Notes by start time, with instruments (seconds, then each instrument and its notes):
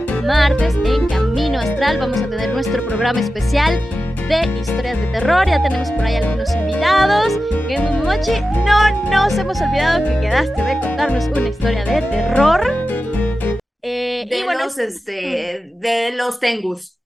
0.00 bansuri F4
0.08 upright bass B1, steel-string acoustic guitar D3 F3 B3 D4 G4, bansuri A4
0.22 bansuri D5
0.33 upright bass C2, steel-string acoustic guitar C3 F#3 A#3 D#4 A#4, bansuri D#5
0.48 bansuri C5
0.58 upright bass A#1, steel-string acoustic guitar C3 F#3 A#3 D#4 A#4, bansuri A#4
0.73 steel-string acoustic guitar A#3 D#4 A#4, bansuri G#4
0.84 upright bass A1, steel-string acoustic guitar F3 C4 D#4 A4, bansuri A4
1.01 bansuri F4
1.09 upright bass C2, steel-string acoustic guitar F3 C4 D#4 A4, bansuri A4
1.26 bansuri A#4
1.34 upright bass A#1, steel-string acoustic guitar F3 G#3 C#4 F4 A#4, bansuri F5
1.61 steel-string acoustic guitar F3 G#3 C#4 F4 A#4, bansuri D#5
1.76 steel-string acoustic guitar C#4 F4 A#4, bansuri C#5
1.87 upright bass F1, steel-string acoustic guitar F3 G#3 C#4 F4 A#4
2.02 bansuri C#5
2.07 bansuri C5
2.13 steel-string acoustic guitar F3 G#3 C#4 F4 A#4
2.28 bansuri A#4
2.38 upright bass A#1, steel-string acoustic guitar F3 G#3 C#4 F4 A#4, bansuri C#5
2.54 bansuri A#4
2.65 steel-string acoustic guitar F3 G#3 C#4 F4 A#4
2.79 steel-string acoustic guitar C#4 F4 A#4
2.89 upright bass F1, steel-string acoustic guitar F3 G#3 C#4 F4 A#4
3.14 steel-string acoustic guitar F3 G#3 C#4 F4 A#4
3.39 upright bass A#1, steel-string acoustic guitar F3 G#3 C#4 F4 A#4
3.66 steel-string acoustic guitar F3 G#3 C#4 F4 A#4
3.79 steel-string acoustic guitar C#4 F4 A#4
3.91 upright bass F1, steel-string acoustic guitar F3 G#3 C#4 F4 A#4
4.17 steel-string acoustic guitar F3 G#3 C#4 F4 A#4
4.42 upright bass A#1, steel-string acoustic guitar F3 G#3 C#4 F4 A#4
4.67 steel-string acoustic guitar F3 G#3 C#4 F4 A#4
4.83 steel-string acoustic guitar C#4 F4 A#4
4.93 upright bass C2, steel-string acoustic guitar F3 G#3 C#4 F4 A#4
5.19 upright bass C#2, steel-string acoustic guitar F3 G#3 C#4 F4 A#4, bansuri C5
5.34 bansuri C#5
5.45 upright bass D#2, steel-string acoustic guitar D#3 F#3 C#4 D#4 A#4, bansuri G#5
5.70 steel-string acoustic guitar D#3 F#3 C#4 D#4 A#4, bansuri F#5
5.85 steel-string acoustic guitar C#4 D#4, bansuri F5
5.96 upright bass A#1, steel-string acoustic guitar D#3 F#3 C#4 D#4 A#4
6.11 bansuri D#5
6.21 steel-string acoustic guitar D#3 F#3 C#4 D#4 A#4
6.36 bansuri C#5
6.47 upright bass D#2, steel-string acoustic guitar D#3 F#3 C#4 D#4 A#4, bansuri F5
6.60 bansuri D#5
6.72 steel-string acoustic guitar D#3 F#3 C#4 D#4 A#4
6.89 steel-string acoustic guitar C#4 D#4 A#4
6.98 upright bass A#1, steel-string acoustic guitar D#3 F#3 C#4 D#4 A#4
7.23 steel-string acoustic guitar D#3 F#3 C#4 D#4 A#4, bansuri G#4
7.37 bansuri A#4
7.51 upright bass D#2, steel-string acoustic guitar D#3 F#3 C#4 D#4 A#4
7.63 bansuri A#4
7.74 upright bass F1, steel-string acoustic guitar D#3 F#3 C#4 D#4 A#4, bansuri F5
7.91 steel-string acoustic guitar C#4 D#4 A#4
7.98 bansuri E5
8.02 upright bass F#1, steel-string acoustic guitar D#3 F#3 C#4 D#4 A#4, bansuri D#5
8.24 upright bass G#1, steel-string acoustic guitar D#3 F#3 C#4, bansuri F5
8.28 steel-string acoustic guitar D#4 A#4
8.41 bansuri F#5
8.51 upright bass A#1, steel-string acoustic guitar F3 G#3 C#4 F4 A#4, bansuri G#5
8.79 steel-string acoustic guitar F3 G#3 C#4 F4 A#4
8.94 steel-string acoustic guitar C#4 F4 A#4
9.03 upright bass F1, steel-string acoustic guitar F3 G#3 C#4 F4 A#4
9.27 steel-string acoustic guitar F3 G#3 C#4 F4 A#4, bansuri C5
9.42 bansuri C#5
9.54 upright bass F1, steel-string acoustic guitar F3 C4 D#4 A4, bansuri G#5
9.78 steel-string acoustic guitar F3 C4 D#4 A4, bansuri F#5
9.93 steel-string acoustic guitar C4 D#4 A4, bansuri D#5
10.05 upright bass C2, steel-string acoustic guitar F3 C4 D#4 A4
10.30 steel-string acoustic guitar F3 C4 D#4 A4, bansuri C5
10.45 bansuri C#5
10.55 upright bass D#2, steel-string acoustic guitar D#3 F#3 C#4 D#4 A#4, bansuri G#5
10.81 steel-string acoustic guitar D#3 F#3 C#4 D#4 A#4, bansuri F#5
10.97 steel-string acoustic guitar C#4 D#4 A#4, bansuri F5
11.09 upright bass A#1, steel-string acoustic guitar D#3 F#3 C#4 D#4 A#4
11.34 steel-string acoustic guitar D#3 F#3 C#4 D#4 A#4, bansuri G#4
11.60 upright bass A#1, steel-string acoustic guitar F3 G#3 C#4 F4 A#4
11.85 steel-string acoustic guitar F3 G#3 C#4 F4 A#4, bansuri F5
12.00 steel-string acoustic guitar C#4 F4 A#4, bansuri F5
12.11 upright bass F1, steel-string acoustic guitar F3 G#3 C#4 F4 A#4
12.35 steel-string acoustic guitar F3 G#3 C#4 F4 A#4
12.54 bansuri D#5
12.61 upright bass F1, steel-string acoustic guitar F3 B3 D#4 G#4, bansuri C5
12.88 steel-string acoustic guitar F3 B3 D#4 G#4, bansuri B4
13.03 steel-string acoustic guitar B3 D#4 G#4, bansuri A#4
13.13 upright bass A#1, steel-string acoustic guitar F3 G#3 D4 F4 A#4
13.40 steel-string acoustic guitar F3 G#3 D4 F4 A#4, bansuri G#4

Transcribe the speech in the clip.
martes, en Camino Astral, vamos a tener nuestro programa especial de historias de terror. Ya tenemos por ahí algunos invitados. Game Momochi, no nos hemos olvidado que quedaste de contarnos una historia de terror. Eh, de, los, este, de los Tengus.